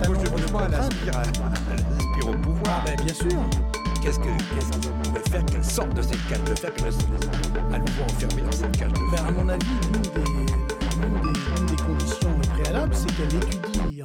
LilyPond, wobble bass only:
\new Staff \with { instrumentName = "Wobble bass" } { \clef bass \time 4/4 \key a \minor \tempo 4 = 138 e,,2 g,,4 bes,,4 | a,,2. r16 a,,8.~ | a,,16 r8 a,,4 a,,16 r16 d,4. r16 | a,,8 a,,2~ a,,8 r8 e,,8~ |
e,,2.~ e,,16 c,8. | a,,2. r16 a,,8.~ | a,,16 r8 a,,4 a,,16 r16 d,4. r16 | a,,8 a,,2~ a,,8 r8 e,,8 | }